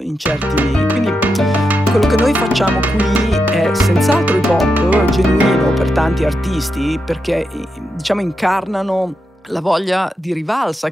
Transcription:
0.26 upright bass C2, high bongo, high conga, high timbale, claves
0.42 grand piano G3 G4 A#4, high bongo, high conga, high timbale
0.57 high bongo, high conga, high timbale, low timbale, claves
0.74 upright bass G2, grand piano D#3 D#4 D#5, high conga
0.90 high bongo, high conga, high timbale
1.06 grand piano G3 G4 A#4, high bongo, high conga
1.22 upright bass G2, high bongo, low bongo, high conga, high timbale, low timbale, claves
1.38 grand piano D3 D4 D5, high bongo, high conga
1.54 grand piano D3 D4 D5, high bongo, high conga, high timbale
1.70 high bongo, high conga, high timbale, claves
1.87 grand piano F3 F4 G4, high bongo, high conga, high timbale, low timbale
2.03 upright bass D2, grand piano D3 D4 D5, high bongo, high conga
2.19 high bongo, high conga, high timbale
2.35 grand piano F3 F4 G4, high conga, high timbale, claves
2.51 upright bass C2, high bongo, low bongo, high conga, low timbale
2.67 grand piano D#3 D#4 D#5, high bongo, high conga, high timbale
2.83 high bongo, high conga, high timbale, claves
2.99 grand piano G3 G4 A#4, high bongo, high conga, high timbale
3.15 high bongo, high conga, high timbale, low timbale, claves
3.31 upright bass G2, grand piano D#3 D#4 D#5, high conga
3.47 high bongo, high conga, high timbale
3.64 grand piano G3 G4 A#4, high bongo, high conga
3.80 upright bass G2, high bongo, low bongo, high conga, high timbale, low timbale, claves
3.96 grand piano D3 D4 D5, high bongo, high conga
4.12 grand piano D3 D4 D5, high bongo, high conga, high timbale
4.28 high bongo, high conga, high timbale, claves
4.44 grand piano F3 F4 G4, high bongo, high conga, high timbale, low timbale
4.60 upright bass D2, grand piano D3 D4 D5, high bongo, high conga
4.76 high bongo, high conga, high timbale
4.92 grand piano F3 F4 G4, high conga, high timbale, claves
5.08 upright bass C2, high bongo, low bongo, high conga, low timbale
5.24 grand piano D#3 D#4 D#5, high bongo, high conga, low timbale
5.40 upright bass C2, grand piano C3 G3 A#3 C4 D#4 G4, low bongo, low conga, low timbale, claves

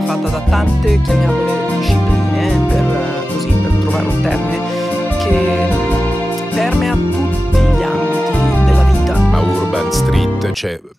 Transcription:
Already playing: nylon-string guitar D#3 G3 C4 F4, violin section D#4, string section C5 F5 G5, vibraphone D5 G5 A5
0.06 shaker
0.26 upright bass A#1, nylon-string guitar A#2, violin section F4, shaker
0.46 upright bass D#2, nylon-string guitar F#3 B3 E4, violin section D#4, shaker
0.66 upright bass C#2, violin section E4, string section B4 E5 F#5, shaker
0.86 upright bass C#2, shaker
1.07 upright bass C2, nylon-string guitar C3 F3 A#3 D#4, violin section F4, flugelhorn C5, string section C5 D#5 D6 F6, shaker
1.28 flugelhorn A#4, shaker
1.48 shaker
1.68 nylon-string guitar F3 A#3 D#4, shaker
1.88 upright bass G2, nylon-string guitar G2, vibraphone G4, flugelhorn G4, shaker
2.08 upright bass G2, nylon-string guitar F3 A#3 D#4, shaker
2.29 violin section D#4
2.48 upright bass C2, flugelhorn F4, shaker
2.68 upright bass C2, nylon-string guitar C3 F3 A#3 D#4, violin section C5, shaker
2.89 shaker
3.29 nylon-string guitar F3 A#3 D#4, shaker
3.49 nylon-string guitar G2, upright bass G2, violin section A#4, shaker
3.70 upright bass G2, vibraphone D#4, shaker
3.90 nylon-string guitar F3 A#3 D#4, violin section A4, shaker
4.10 upright bass C2, violin section G4, shaker
4.30 upright bass A#1, nylon-string guitar A#2 F3 A3 D4, violin section F4, flugelhorn A4, string section A5, shaker
4.50 shaker
4.70 flugelhorn C5
4.90 nylon-string guitar F3 A3 D4, shaker
5.10 nylon-string guitar F2, upright bass F2, flugelhorn D5, shaker
5.30 upright bass F2, nylon-string guitar F3 A3 D4, flugelhorn C5, shaker
5.70 upright bass A#1, nylon-string guitar F3 A3 D4, vibraphone G4, flugelhorn A#4, shaker
5.91 upright bass A#1, nylon-string guitar A#2 F3 D4, shaker
6.11 shaker
6.32 shaker
6.51 nylon-string guitar F3 A3 D4, shaker
6.71 nylon-string guitar F2, upright bass F2, violin section D4, shaker
6.92 upright bass F2, violin section D#4, vibraphone F4, shaker
7.12 nylon-string guitar F3 A3 D4, violin section F4, shaker
7.32 upright bass G1, shaker
7.52 upright bass F1, nylon-string guitar F3 A3 D#4 G4, violin section F4, flugelhorn C5, string section G5 A5 D#6, shaker
7.73 flugelhorn A#4, shaker
7.93 nylon-string guitar A3 D#4 G4, vibraphone D#5
8.13 shaker
8.33 upright bass C2, nylon-string guitar C3 A3 D#4 G4, flugelhorn A4, shaker
8.53 upright bass C2, flugelhorn G4, shaker
8.74 shaker
8.93 upright bass D2, nylon-string guitar F3 A#3 D4, flugelhorn F4, vibraphone A5, shaker
9.13 upright bass G1, nylon-string guitar G2, string section A#3 G5 D6, violin section E4, flugelhorn G4, shaker
9.33 flugelhorn A4, shaker
9.54 shaker
9.73 nylon-string guitar A#3 E4 G4, flugelhorn A#4, vibraphone D6, shaker
9.94 upright bass C2, nylon-string guitar C3, violin section D4, string section E5 C6, shaker
10.14 upright bass G2, nylon-string guitar A#3 E4 G4, shaker
10.36 violin section C4

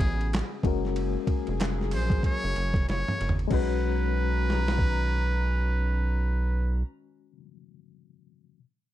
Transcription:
Already playing: string section C#3 B3 G#4, reed electric piano G#3 C#4 F#4 B4, muted trumpet G#4
0.00 analog synth bass A1, kick, ride
0.21 ride
0.33 snare, clap, ride
0.63 analog synth bass F#1, string section F#3 A#3 G#4, reed electric piano G#3 C#4 F#4, kick, ride
0.67 reed electric piano A#4
0.85 snare
0.96 ride
1.27 kick, ride
1.47 analog synth bass F1, ride
1.60 snare, clap, ride
1.81 snare
1.91 analog synth bass A#1, muted trumpet C5, open hi-hat, ride
2.10 kick, ride
2.23 muted trumpet C#5, kick, ride
2.44 analog synth bass F#1
2.56 analog synth bass F#1, ride
2.74 analog synth bass F1, kick, ride
2.89 analog synth bass F#1, muted trumpet C#5, snare, ride
3.08 mid tom
3.21 analog synth bass F#1, ride
3.29 floor tom
3.39 ride
3.48 string section D#3 C#4 A#5, reed electric piano G#3 C#4, kick, crash
3.52 analog synth bass B1, reed electric piano F#4 B4, muted trumpet B4
4.50 snare
4.68 snare
4.79 kick

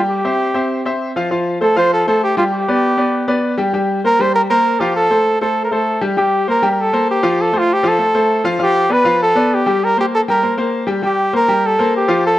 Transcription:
Already playing: grand piano G3 G4 G5
0.10 flugelhorn G4
0.24 grand piano C4 C5 E5
0.54 grand piano C4 C5 E5
0.85 grand piano C4 C5 E5
1.16 grand piano F3 F4 F5
1.31 grand piano F3 F4 F5
1.61 grand piano A3 A4 C5, flugelhorn A4
1.76 grand piano F3 F4 F5, flugelhorn C5
1.93 flugelhorn A4
2.07 grand piano A3 A4 C5, flugelhorn A4
2.24 flugelhorn G4
2.37 grand piano G3 G4 G5, flugelhorn F4
2.53 flugelhorn G4
2.68 grand piano B3 B4 D5
2.97 grand piano B3 B4 D5
3.28 grand piano B3 B4 D5
3.58 grand piano G3 G4 G5
3.73 grand piano G3 G4 G5
4.04 grand piano A#3 A#4 C5, flugelhorn A#4
4.19 grand piano G3 G4 G5, flugelhorn C5
4.35 flugelhorn A#4
4.50 grand piano A#3 A#4 C5, flugelhorn A#4
4.80 grand piano F3 F4 F5, flugelhorn G4
4.96 flugelhorn A4
5.10 grand piano A3 A4 C5
5.41 grand piano A3 A4 C5, flugelhorn A4
5.65 flugelhorn A#4
5.71 grand piano A3 A4 C5, flugelhorn A4
6.01 grand piano G3 G4 G5
6.17 grand piano G3 G4 G5, flugelhorn G4
6.48 grand piano A#3 A#4 C5, flugelhorn A#4
6.62 grand piano G3 G4 G5
6.71 flugelhorn A#4
6.81 flugelhorn A4
6.93 grand piano A#3 A#4 C5
7.11 flugelhorn G4
7.23 grand piano F3 F4 F5
7.41 flugelhorn A4
7.52 grand piano A3 A4 C5
7.58 flugelhorn F4
7.73 flugelhorn G4
7.83 grand piano F3 F4 F5
7.88 flugelhorn A4
7.98 grand piano A3 A4 C5
8.15 grand piano A3 A4 C5
8.44 grand piano F3 F4 F5
8.59 grand piano F3 F4 F5
8.63 flugelhorn G4
8.89 grand piano B3 B4 D5, flugelhorn B4
9.04 grand piano F3 F4 F5
9.23 flugelhorn A4
9.35 grand piano B3 B4 D5
9.54 flugelhorn G4
9.66 grand piano G3 G4 G5
9.84 flugelhorn A#4
9.97 grand piano A#3 A#4 C5, flugelhorn G4
10.15 flugelhorn A4
10.28 grand piano G3 G4 G5, flugelhorn A#4
10.42 grand piano A#3 A#4 C5
10.58 grand piano A#3 A#4 C5
10.87 grand piano G3 G4 G5
11.02 grand piano G3 G4 G5, flugelhorn G4
11.33 grand piano A#3 A#4 C5, flugelhorn A#4
11.48 grand piano G3 G4 G5
11.66 flugelhorn A4
11.79 grand piano A#3 A#4 C5
11.96 flugelhorn G4
12.08 grand piano F3 F4 F5
12.27 flugelhorn A4

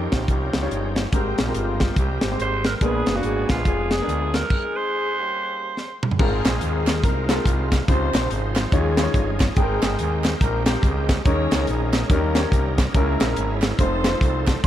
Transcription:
Already playing: tonewheel organ F3 C#4 D#4 G5, horn section G3 A#3 C#4 G4, upright piano G3 D#4 F4 A#4
0.12 fm bass A#1, kick, snare, closed hi-hat
0.28 fm bass C2, horn section G3 A#3 C#4 G4, kick, closed hi-hat
0.53 fm bass C#2, snare, closed hi-hat
0.62 upright piano G3 D#4 F4 C#5
0.71 fm bass G1, horn section G#3 C#4 F4 G#4, closed hi-hat
0.96 snare, closed hi-hat
1.12 fm bass G#1, upright piano G#2 G#3 C4 G4 A#4, horn section G3 A#3 C4 G4, tonewheel organ G#3 C4 G4 A#4, kick, closed hi-hat
1.38 fm bass A#1, horn section F3 F4, snare, closed hi-hat
1.48 upright piano G#3 C4 G4 A#4
1.54 fm bass G1, horn section F3 A#3 C4 F4, closed hi-hat
1.80 kick, snare, closed hi-hat
1.96 fm bass C2, horn section G3 A#3 C4 G4, kick, closed hi-hat
2.21 fm bass G#1, snare, closed hi-hat
2.31 upright piano G#3 C4 G4 C5
2.39 fm bass G#1, alto saxophone C5, closed hi-hat
2.64 alto saxophone A#4, snare, closed hi-hat
2.77 tonewheel organ G#4, alto saxophone A#4, closed hi-hat
2.81 fm bass A#1, upright piano A#2 G#3 B3 D4 A#4, tonewheel organ G#3 B3 D4, horn section B3 D4 G#4 B4, alto saxophone G#4, kick
3.06 fm bass F#1, snare, closed hi-hat
3.16 upright piano G#3 B3 D4 F5, alto saxophone F#4
3.23 fm bass G#1, horn section G#3 B3 D4 G#4, closed hi-hat
3.49 fm bass A#1, alto saxophone F4, kick, snare, closed hi-hat
3.65 fm bass F1, horn section G#3 B3 D4 G#4, kick, closed hi-hat
3.91 alto saxophone G#4, snare, closed hi-hat
4.01 upright piano G#3 B3 D4 A#4
4.07 fm bass D2, horn section F3 G#3 D4 F4, closed hi-hat
4.34 alto saxophone A#4, snare, closed hi-hat
4.50 horn section G#3 C4 D#4 G#4, kick, crash
4.77 alto saxophone C5
5.19 horn section G3 A#3 C#4 G4
5.77 snare
6.03 mid tom
6.11 floor tom
6.19 fm bass G#1, upright piano G#2 G#3 C4 F4 A#4, horn section G#3 C4 F4 G#4, tonewheel organ G#3 C4 F4 A#4, kick, crash
6.45 fm bass A#1, snare, clap, closed hi-hat
6.61 fm bass D#2, closed hi-hat
6.87 snare, clap, closed hi-hat
7.04 fm bass C2, horn section A#3 D#4 F4 A#4, kick, closed hi-hat
7.29 upright piano G#3 C4 F4 A4, horn section A#3 A#4, snare, clap, closed hi-hat
7.35 upright piano A#4
7.46 fm bass C2, horn section G#3 C4 F4 G#4, kick, closed hi-hat
7.72 kick, snare, clap, closed hi-hat
7.88 fm bass C#2, upright piano C3 C#3 D#4 F4 C5, tonewheel organ F3 C4 D#4 B4, horn section C4 D#4 F4 C5, kick, closed hi-hat
7.94 tonewheel organ C5
8.13 fm bass A#1, snare, clap, closed hi-hat
8.30 fm bass G#1, horn section G#3 C4 F4 G#4, closed hi-hat
8.56 snare, clap, closed hi-hat
8.71 fm bass D#2, upright piano D#3 G#3 D#4 F4 C#5, tonewheel organ F3 C#4 D#4 G#4, horn section G#3 C#4 F4 G#4, kick, closed hi-hat
8.97 upright piano G#3 D#4 F4 C5, snare, clap, closed hi-hat
9.03 upright piano C#5
9.14 fm bass G1, kick, closed hi-hat
9.40 kick, snare, clap, closed hi-hat
9.55 fm bass G#1, upright piano G#2 G#3 C4 A4 G5, horn section G#3 C4 D#4 G#4, tonewheel organ G#3 C4 A#4 G5, kick, closed hi-hat
9.62 upright piano A#4
9.82 fm bass G1, snare, clap, closed hi-hat
9.99 fm bass D#2, closed hi-hat
10.24 snare, clap, closed hi-hat
10.41 fm bass A#1, horn section A#3 D#4 G4 A#4, kick, closed hi-hat
10.66 upright piano G#3 C4 G4 C5, horn section A#3 A#4, snare, clap, closed hi-hat
10.83 fm bass C#2, horn section G#3 C4 D#4 G#4, kick, closed hi-hat
11.09 kick, snare, clap, closed hi-hat
11.25 fm bass D#2, upright piano D#3 G#3 C#4 D#4 A#4, tonewheel organ G#3 C#4 D#4 A#4, horn section C#4 G#4 A#4 C#5, kick, closed hi-hat
11.51 fm bass C#2, snare, clap, closed hi-hat
11.67 fm bass A#1, horn section A#3 C#4 A#4, closed hi-hat
11.93 snare, clap, closed hi-hat
12.10 fm bass D#2, upright piano D#3 G3 C#4 D#4 A#4, tonewheel organ G3 C#4 D#4 A#4, horn section A#3 C#4 G4 A#4, kick, closed hi-hat
12.35 upright piano G3 C#4 D#4 C#5, snare, clap, closed hi-hat
12.52 fm bass C2, kick, closed hi-hat
12.78 kick, snare, clap, closed hi-hat
12.94 fm bass C#2, upright piano C#3 G#3 C#4 E4 A#4, tonewheel organ G#3 C#4 E4 A#4, horn section A#3 E4 A#4, kick, closed hi-hat
13.20 fm bass A#1, snare, clap, closed hi-hat
13.36 fm bass G#1, closed hi-hat
13.62 snare, clap, closed hi-hat
13.79 fm bass F1, tonewheel organ F3 C4 D#4 A4, upright piano A3 D#4 F4 C5, horn section C4 D#4 A4 C5, kick, closed hi-hat
14.04 upright piano A3 D#4 F4 B4, snare, clap, closed hi-hat
14.11 upright piano C5
14.21 fm bass C2, kick, closed hi-hat
14.46 horn section A3 A4, kick, snare, clap, closed hi-hat
14.64 horn section A#3 A#4, tonewheel organ A#3 C#4, kick, closed hi-hat

